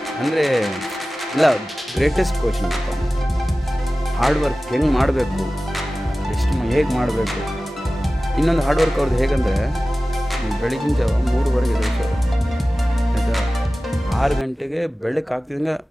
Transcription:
Already playing: A3 A#3 D4 F4 G4, riser
0.00 A#1 A4
0.07 E4 F4 C5 E5 G5 A5, clap, closed hi-hat
0.17 F4
0.26 D2 G4 G5, clap, closed hi-hat
0.36 F4 A4 C5 E5 G5 C6
0.45 A#1 F4 C5 E5 G5 A5, kick, clap, closed hi-hat
0.55 F4, clap
0.64 E4 F4 C5 E5 G5 A5, clap, closed hi-hat
0.74 F4, kick, clap
0.83 E4 F4 C5 E5 G5 A5, clap, closed hi-hat
0.93 F4, clap
1.02 E4 F4 C5 E5 G5 A5, kick, clap, open hi-hat
1.12 F4, clap
1.21 E4 F4 C5 E5 G5 A5, clap, closed hi-hat
1.31 F4, clap
1.40 E4 F4 C5 E5 G5 A5, kick, clap, closed hi-hat
1.50 F4, clap
1.69 snare
1.78 snare
1.88 snare
1.97 F1 F3 C4 F4 G4 A4 C5 E5 G5 A5, kick, closed hi-hat, crash
2.16 G5, closed hi-hat
2.26 F4 C5 E5 G5 C6
2.35 closed hi-hat
2.54 F4 C5 E5 G5 C6, open hi-hat
2.64 F5
2.73 clap, closed hi-hat
2.83 F4 C5 E5 G5 A5
2.92 closed hi-hat
3.02 F1
3.11 F4 C5 E5 G5 C6, closed hi-hat
3.21 G5
3.30 A1, closed hi-hat
3.40 G5
3.49 F1 F4 C5 E5 G5 A5, kick, closed hi-hat
3.68 G5, closed hi-hat
3.78 F4 C5 E5 G5 C6
3.87 closed hi-hat
4.05 F4 C5 E5 G5 C6, open hi-hat
4.25 clap, closed hi-hat
4.35 F4 C5 E5 G5 A5
4.43 A5, closed hi-hat
4.62 F4 C5 E5 G5 C6, closed hi-hat
4.73 A5
4.82 F1, closed hi-hat
5.00 G1 G3 D4 F4 B4 E5 A5, kick, closed hi-hat
5.19 A5, closed hi-hat
5.30 G3 D4 F4 B4 E5 B5
5.38 closed hi-hat
5.57 G3 D4 F4 B4 E5 B5, open hi-hat
5.68 G5
5.76 clap, closed hi-hat
5.87 G3 D4 F4 B4 E5 G5
5.95 closed hi-hat
6.06 G1
6.14 G3 D4 F4 B4 E5 B5, closed hi-hat
6.25 A5
6.33 B1, closed hi-hat
6.44 A5
6.52 G1 G3 D4 F4 B4 E5 A5, kick, closed hi-hat
6.71 A5, closed hi-hat
6.82 G3 D4 F4 B4 E5 B5
6.90 closed hi-hat
7.09 G3 D4 F4 B4 E5 B5, open hi-hat
7.28 clap, closed hi-hat
7.39 G3 D4 F4 B4 E5 G5
7.47 D6, closed hi-hat
7.58 G3 D4 F4 B4 E5 B5
7.66 closed hi-hat
7.76 G3 D4 F4 B4 E5 B5 E6
7.85 G1 G3 D4 F4 B4 E5 A5, closed hi-hat
8.04 F1 F3 C4 F4 G4 C5 E5 G5 A5, kick, closed hi-hat
8.23 G5, closed hi-hat
8.34 F4 C5 E5 G5 C6
8.42 closed hi-hat
8.61 F4 C5 E5 G5 C6, open hi-hat
8.71 F5
8.80 clap, closed hi-hat
8.90 F4 C5 E5 G5 A5
8.99 closed hi-hat
9.10 F1
9.18 F4 C5 E5 G5 C6, closed hi-hat
9.29 G5
9.37 A1, closed hi-hat
9.48 G5
9.56 F1 F4 C5 E5 G5 A5, kick, closed hi-hat
9.75 G5, closed hi-hat
9.85 F4 C5 E5 G5 C6
9.94 closed hi-hat
10.13 F4 C5 E5 G5 C6, open hi-hat
10.32 clap, closed hi-hat
10.42 F4 C5 E5 G5 A5
10.51 A5, closed hi-hat
10.70 A#3 A#4 C5 D5 A#5, closed hi-hat
10.80 A5
10.89 A#1 A#3 C4 D4, closed hi-hat
11.08 A#1 A#3 A#4 C5 D5 F5 A5, kick, closed hi-hat
11.27 F5, closed hi-hat
11.37 A#3 A#4 C5 D5 A#5
11.46 closed hi-hat
11.65 A#3 A#4 C5 D5 A#5, open hi-hat
11.75 E5
11.84 clap, closed hi-hat
11.94 A#3 A#4 C5 D5 G5
12.03 closed hi-hat
12.13 A#1
12.22 A#3 A#4 C5 D5 A#5, closed hi-hat
12.32 F5
12.41 D2, closed hi-hat
12.51 F5
12.60 A#1 A#3 A#4 C5 D5 A5, kick, closed hi-hat
12.79 F5, closed hi-hat
12.89 A#3 A#4 C5 D5 A#5
12.98 closed hi-hat
13.17 A#3 A#4 C5 D5 F5 A#5, open hi-hat
13.36 clap, closed hi-hat
13.46 A#3 A#4 C5 D5 G5
13.55 D5, closed hi-hat
13.65 A#3 A#4 C5 D5 A#5, kick
13.74 closed hi-hat
13.84 A#3 A#4 C5 D5 A#5
13.93 D2 A#3 A#4 C5 D5 C6, closed hi-hat
14.03 F1
14.11 F1 F3 A3 C4 F4 G4 C5 E5 G5 A5, kick, closed hi-hat, crash
14.31 G5, closed hi-hat

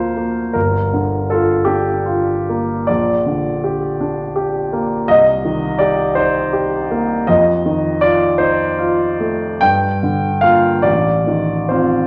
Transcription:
Already playing: D2 F3 A#3 F4 C5 F5
0.17 A#3
0.53 G1 A#4
0.93 D3
1.30 F4 A4
1.65 D4 G4
2.06 F4
2.49 A#3
2.87 A#1 D5
3.26 D3
3.64 G4
4.00 D4
4.36 G4
4.73 A#3
5.08 C2 D#5
5.45 D#3
5.79 G4 D5
6.15 D#4 C5
6.53 G4
6.91 A#3
7.27 F2 D#5
7.66 D#3
8.01 F4 D5
8.38 D#4 C5
8.78 F4
9.20 A3
9.61 G2 G5
10.03 D3
10.41 A#3 F4 F5
10.82 A1 D5
11.27 D#3
11.69 C4 F4 C5

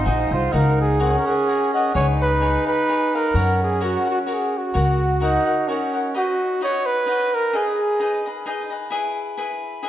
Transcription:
0.05 A#1 D#4 F#4 G#4 C5 D#5
0.31 C2 F4 G#4 C5 D#5
0.52 C#2 D#4 F#4 A#4 C#5 F#5
0.81 G#4
0.99 C#4 F#4 A#4 C#5 F#5
1.19 A#4
1.26 G#4 A#4 C#5 F#5
1.47 F#4 A#4 C#5 F#5
1.74 A#4 C#5 D#5 F#5
1.94 C#2 D#4 G#4 B4 C#5 F5
2.22 B4
2.41 G#4 B4 C#5 F5
2.66 B4 C#5 F5
2.88 G#4 B4 C#5 F5
3.15 A#4 B4 C#5 F5
3.34 F#2 C#4 F#4 A#4 C#5 F#5
3.62 G#4
3.80 F#4 A#4 C#5 F#5
4.06 A#4 C#5 F#5
4.10 F#4
4.26 F#4 A#4 C#5 F#5
4.32 G#4
4.58 F#4
4.74 C#2 F#4 A#4 C#5 F#5
5.20 D#4 F#4 A#4 C#5 F#5
5.45 A#4 C#5 F#5
5.68 C#4 F#4 A#4 C#5 F#5
5.93 A#4 C#5 F#5
6.14 D#4 F#4 B4 D#5 F#5
6.61 D#4 B4 C#5 D#5 F#5
6.86 B4
7.06 D#4 B4 D#5 F#5
7.34 A#4
7.53 D#4 G#4 B4 D#5
8.00 D#4 G#4 B4 D#5
8.26 G#4 B4 D#5
8.46 D#4 G#4 B4 D#5
8.70 G#4 B4 D#5
8.90 E4 G#4 B4 E5
9.37 E4 G#4 B4 E5
9.82 E4 G#4 B4 E5

